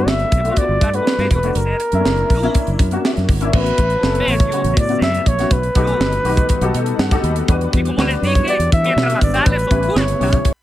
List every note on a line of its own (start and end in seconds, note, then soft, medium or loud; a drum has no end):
0.00 0.41 A3 medium
0.00 0.42 B3 medium
0.00 0.42 D4 medium
0.00 0.42 F#4 medium
0.06 0.24 G1 medium
0.06 0.59 E5 medium
0.06 snare loud
0.19 closed hi-hat soft
0.32 0.49 B1 medium
0.32 kick medium
0.32 closed hi-hat medium
0.44 0.91 A3 medium
0.44 0.91 B3 medium
0.44 0.91 D4 medium
0.44 0.51 F4 medium
0.44 closed hi-hat soft
0.51 0.93 F#4 medium
0.56 0.96 D5 medium
0.56 kick medium
0.56 closed hi-hat medium
0.69 0.77 G1 medium
0.81 0.99 G2 medium
0.81 kick medium
0.81 closed hi-hat medium
0.93 1.40 A3 medium
0.93 1.40 B3 medium
0.93 1.40 D4 medium
0.93 1.41 F#4 medium
0.93 1.30 B4 loud
0.93 closed hi-hat soft
1.07 snare loud
1.18 1.27 G2 medium
1.18 snare soft
1.18 closed hi-hat soft
1.31 1.43 E1 medium
1.31 1.58 B4 medium
1.31 kick medium
1.31 closed hi-hat medium
1.43 1.52 F1 medium
1.43 1.55 A3 medium
1.43 1.55 B3 medium
1.43 1.56 D4 medium
1.43 1.56 F#4 medium
1.43 closed hi-hat soft
1.55 1.72 F#1 medium
1.55 3.04 A#4 medium
1.55 closed hi-hat medium
1.80 closed hi-hat medium
1.92 2.01 F#2 medium
1.92 1.99 A3 medium
1.92 2.40 C#4 medium
1.92 2.40 D4 medium
1.92 2.40 E4 medium
1.92 closed hi-hat soft
1.98 2.41 A#3 medium
2.05 2.22 F#1 medium
2.05 snare medium
2.17 closed hi-hat soft
2.30 2.47 A#1 medium
2.30 kick medium
2.30 open hi-hat medium
2.42 2.89 A#3 medium
2.42 2.89 C#4 medium
2.42 2.89 D4 medium
2.42 2.90 E4 loud
2.42 closed hi-hat soft
2.54 kick medium
2.54 closed hi-hat medium
2.67 2.76 F#1 medium
2.67 closed hi-hat soft
2.79 2.96 F#2 medium
2.79 kick medium
2.79 closed hi-hat medium
2.91 3.38 A#3 medium
2.91 3.38 C#4 medium
2.91 3.39 D4 medium
2.91 3.39 F#4 medium
2.91 closed hi-hat soft
3.05 3.51 E5 medium
3.05 snare loud
3.17 3.26 F#2 medium
3.17 snare soft
3.17 closed hi-hat soft
3.29 3.41 G1 medium
3.29 kick medium
3.29 open hi-hat medium
3.41 3.50 G#1 medium
3.41 3.53 A#3 medium
3.41 3.52 C#4 medium
3.41 3.53 D4 medium
3.41 3.52 E4 loud
3.41 closed hi-hat soft
3.53 3.71 A1 medium
3.53 5.49 C#3 medium
3.53 5.49 F#3 medium
3.53 7.44 A3 medium
3.53 10.53 B3 medium
3.53 4.00 B3 medium
3.53 4.00 C#4 medium
3.53 5.49 E4 medium
3.53 4.00 E4 medium
3.53 4.01 F#4 medium
3.53 4.30 B4 medium
3.53 kick loud
3.53 crash medium
3.66 closed hi-hat soft
3.78 3.95 A1 medium
3.78 kick medium
3.78 closed hi-hat medium
3.90 closed hi-hat soft
4.03 4.20 F#1 medium
4.03 4.50 B3 medium
4.03 4.50 C#4 medium
4.03 4.50 E4 medium
4.03 4.50 A4 medium
4.03 snare loud
4.15 closed hi-hat soft
4.27 4.45 A1 medium
4.27 4.78 C#5 medium
4.27 open hi-hat medium
4.40 kick medium
4.40 closed hi-hat soft
4.52 4.87 B3 medium
4.52 4.87 C#4 medium
4.52 4.88 E4 medium
4.52 4.88 F#4 medium
4.52 closed hi-hat medium
4.64 4.73 A1 medium
4.64 closed hi-hat medium
4.77 4.94 A2 medium
4.77 5.01 D5 medium
4.77 kick loud
4.77 closed hi-hat medium
4.89 5.36 B3 medium
4.89 5.36 C#4 medium
4.89 5.36 E4 medium
4.89 5.36 F#4 medium
4.89 closed hi-hat soft
5.01 5.18 F#2 medium
5.01 5.29 E5 loud
5.01 snare loud
5.14 closed hi-hat medium
5.26 5.44 A#1 medium
5.26 5.54 C#5 medium
5.26 kick medium
5.26 closed hi-hat medium
5.38 5.51 B3 medium
5.38 5.51 C#4 medium
5.38 5.51 E4 medium
5.38 5.51 F#4 medium
5.38 snare soft
5.38 closed hi-hat medium
5.51 5.68 B1 loud
5.51 7.47 D#3 medium
5.51 9.42 G3 medium
5.51 7.00 B4 medium
5.51 9.42 F#5 medium
5.51 kick loud
5.51 closed hi-hat medium
5.63 closed hi-hat soft
5.75 5.93 B1 medium
5.75 6.22 D#4 medium
5.75 6.22 F#4 medium
5.75 6.22 G4 medium
5.75 6.23 A4 medium
5.75 kick medium
5.75 closed hi-hat medium
5.87 closed hi-hat soft
6.00 6.17 G1 medium
6.00 snare loud
6.12 closed hi-hat soft
6.24 6.42 B1 medium
6.24 6.60 D#4 medium
6.24 6.60 F#4 medium
6.24 6.60 G4 medium
6.24 6.60 B4 medium
6.24 open hi-hat medium
6.37 kick medium
6.37 closed hi-hat soft
6.49 kick medium
6.49 closed hi-hat medium
6.61 6.70 B1 medium
6.61 7.08 D#4 medium
6.61 7.09 F#4 medium
6.61 7.09 G4 medium
6.61 7.09 A4 loud
6.61 closed hi-hat medium
6.74 6.92 B2 medium
6.74 6.98 D#5 medium
6.74 closed hi-hat medium
6.86 closed hi-hat soft
6.99 7.16 G2 medium
6.99 7.23 F#5 medium
6.99 snare loud
7.11 7.47 D#4 medium
7.11 7.47 F#4 medium
7.11 7.47 G4 medium
7.11 7.47 A4 loud
7.11 kick medium
7.11 snare soft
7.11 closed hi-hat medium
7.23 7.41 D#2 medium
7.23 7.47 B5 medium
7.23 closed hi-hat medium
7.36 closed hi-hat medium
7.48 7.66 E2 loud
7.48 9.44 E3 medium
7.48 7.95 D4 medium
7.48 9.44 D4 medium
7.48 7.95 F#4 medium
7.48 7.95 G4 medium
7.48 7.96 B4 loud
7.48 kick loud
7.48 closed hi-hat medium
7.61 closed hi-hat soft
7.73 7.90 E2 loud
7.73 kick medium
7.73 closed hi-hat medium
7.85 closed hi-hat soft
7.98 8.15 D2 medium
7.98 8.45 D4 loud
7.98 8.45 F#4 medium
7.98 8.45 G4 medium
7.98 8.45 B4 loud
7.98 snare loud
8.11 closed hi-hat soft
8.22 8.40 F#2 medium
8.22 8.47 C#5 medium
8.22 open hi-hat medium
8.35 kick medium
8.35 closed hi-hat soft
8.47 8.82 D4 medium
8.47 8.82 F#4 medium
8.47 8.83 G4 medium
8.47 8.83 B4 medium
8.47 8.71 D5 loud
8.47 closed hi-hat medium
8.59 8.68 E2 medium
8.59 closed hi-hat medium
8.72 8.89 E3 medium
8.72 9.19 E5 loud
8.72 kick loud
8.72 closed hi-hat medium
8.84 9.31 D4 medium
8.84 9.31 F#4 medium
8.84 9.31 G4 medium
8.84 9.31 B4 medium
8.84 closed hi-hat soft
8.96 9.13 B2 medium
8.96 snare loud
9.10 snare soft
9.10 closed hi-hat medium
9.21 9.38 G#1 medium
9.21 9.48 D5 medium
9.21 kick medium
9.21 closed hi-hat medium
9.33 9.46 D4 medium
9.33 9.46 F#4 medium
9.33 9.46 G4 medium
9.33 9.46 C#5 medium
9.33 snare soft
9.33 closed hi-hat medium
9.45 9.63 A1 loud
9.45 10.53 C#3 medium
9.45 10.53 G3 medium
9.45 10.53 A3 medium
9.45 10.53 E4 loud
9.45 9.98 B4 loud
9.45 kick loud
9.45 closed hi-hat medium
9.59 closed hi-hat soft
9.70 9.88 A1 medium
9.70 10.17 C#4 medium
9.70 10.17 E4 medium
9.70 10.18 G4 medium
9.70 10.18 B4 medium
9.70 kick medium
9.70 closed hi-hat medium
9.83 closed hi-hat soft
9.96 10.13 G1 loud
9.96 10.53 C#5 medium
9.96 snare loud
10.08 closed hi-hat soft
10.20 10.38 B1 medium
10.20 10.53 C#4 medium
10.20 10.53 E4 medium
10.20 10.53 G4 medium
10.20 10.53 C#5 medium
10.20 open hi-hat medium
10.33 kick medium
10.33 closed hi-hat soft
10.45 kick medium
10.45 closed hi-hat medium